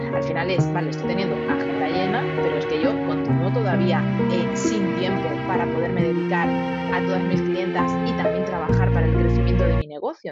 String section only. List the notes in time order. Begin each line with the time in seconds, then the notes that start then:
Already playing: C3 C#3 A#3
0.59 D#3 C#4 F#4
3.30 C3 A#3 E4
5.98 F3 C4 A#4
7.34 A4
8.68 A#3 C#4 F4